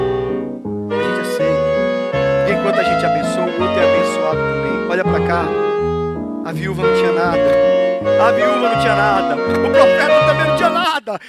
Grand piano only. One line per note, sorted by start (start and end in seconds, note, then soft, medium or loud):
0.00 0.22 B1 medium
0.28 0.53 G3 soft
0.28 0.53 B3 soft
0.28 0.53 C#4 soft
0.28 0.53 D#4 medium
0.65 0.96 G#2 medium
0.65 0.96 G#3 medium
1.02 1.27 F#3 soft
1.02 1.27 G#3 soft
1.02 1.27 B3 soft
1.39 1.70 D#2 medium
1.76 2.00 F#3 soft
1.76 2.01 G#3 soft
1.76 2.01 B3 soft
2.13 2.44 C#2 medium
2.50 2.74 F3 soft
2.50 2.74 A3 soft
2.50 2.74 B3 soft
2.50 2.75 C#4 soft
2.86 3.17 A1 medium
3.22 3.47 F3 soft
3.22 3.47 A3 soft
3.22 3.48 B3 soft
3.22 3.48 C#4 soft
3.58 3.90 F#2 medium
3.58 3.90 A#3 medium
3.95 4.20 F#3 soft
3.95 4.20 G#3 soft
3.95 4.20 A#3 soft
3.95 4.20 D#4 soft
4.32 4.64 C#2 medium
4.69 4.94 F#3 soft
4.69 4.94 G#3 soft
4.69 4.94 A#3 soft
4.69 4.95 D#4 soft
5.05 5.37 F2 medium
5.05 5.37 F3 medium
5.42 5.67 G3 soft
5.42 5.67 G#3 soft
5.42 5.67 D#4 soft
5.42 5.67 F4 soft
5.78 6.10 E2 medium
6.15 6.40 G#3 soft
6.15 6.41 A#3 soft
6.15 6.41 D4 soft
6.15 6.41 E4 medium
6.52 6.84 D#2 medium
6.88 7.14 F#3 soft
6.88 7.14 C#4 soft
6.88 7.14 D#4 soft
6.88 7.15 F4 soft
7.25 7.57 A#1 medium
7.63 7.88 F#3 soft
7.63 7.88 C#4 soft
7.63 7.88 D#4 soft
7.63 7.88 F4 medium
8.01 8.32 G#2 medium
8.36 8.61 G#3 soft
8.36 8.62 B3 soft
8.36 8.62 F#4 soft
8.75 9.05 C#2 medium
9.11 9.35 B3 soft
9.11 9.36 C#4 soft
9.11 9.36 F4 medium
9.46 9.79 F#2 medium
9.46 9.78 A#3 medium
9.83 10.08 F#3 soft
9.83 10.09 A#3 soft
9.83 10.09 D#4 medium
10.21 10.52 C#2 medium
10.21 10.52 C#3 medium
10.59 10.83 F#3 soft
10.59 10.83 A#3 soft
10.59 10.83 D#4 medium